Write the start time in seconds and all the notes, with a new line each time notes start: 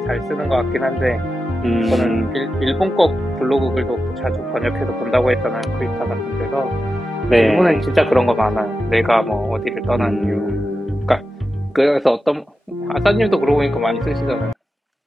Already playing: C#3 F3 A#3 F4 G#4
0.05 A#1
0.18 D#3 G#3 C4 G4
0.44 F1 F4
0.57 F1
0.97 F1
1.10 F1
1.23 D#4
1.49 F1 C4
1.62 F1
1.88 F2
2.14 F1
2.27 D#4
2.53 F1 G#4
2.66 F1
3.05 F1
3.18 F1
3.58 F2
3.71 F1
3.97 F1
4.10 C5
4.23 F1
4.36 D#3 G3 A#3 G4 D#5
4.62 G1 C#5
4.75 G1
5.14 G1
5.27 G1
5.40 C5
5.66 G1
5.79 G1 A#4
6.06 G2
6.19 G4
6.32 G1
6.71 G1
6.84 G1
7.23 G1 F4
7.36 G1
7.49 G4
7.75 G1
7.88 G1
8.14 G2
8.27 G#4
8.40 G1
8.54 G4
8.79 G1 F4
8.92 G1
9.32 G1 G4
9.45 G1
9.84 G1
9.97 G1
10.23 G2
10.49 G1
10.88 G1
11.01 G1
11.40 G1
11.53 G1
12.71 C#3 F3 A#3 F4
12.97 A#1
13.10 A#1
13.23 G4
13.49 A#1 G#4
13.62 A#1
13.75 A#4
14.01 A#1 C#5
14.14 A#1
14.40 A#2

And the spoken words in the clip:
잘 쓰는 것 같긴 한데 음, 저는 일, 일본 거 블로그 글도 자주 번역해서 본다고 했잖아요. 크리타 같은 데서 네, 일본은 진짜 그런 거 많아요. 내가 뭐 어디를 떠난 이유. 음, 그래서 어떤 아싸님도 그러고 보니까 많이 쓰시잖아요.